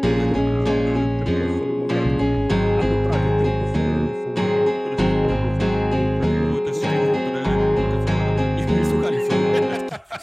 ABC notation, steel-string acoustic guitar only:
X:1
M:4/4
L:1/8
Q:1/4=97
K:Abmix
V:1 name="Steel-string acoustic guitar" clef=bass
[B,,F,A,DA] [A,DA] [B,,F,A,DA] [A,DA] [F,A,DA]2 [B,,F,A,DA] [A,DA] | [A,,E,G,A,CA] [G,A,CA] [A,,E,G,A,CA] [G,A,CA] [G,A,CA]2 [A,,E,G,A,CA] [G,A,CA] | [A,,E,G,A,CA] [G,A,CA] [A,,E,G,A,CA] [G,A,CA] [G,A,CA]2 [A,,E,G,A,CA] [G,A,CA] | [A,,E,G,A,CA] [G,A,CA] [A,,E,G,A,CA] [G,A,CA] [G,A,CA]2 [A,,E,G,A,CA] [G,A,CA] |]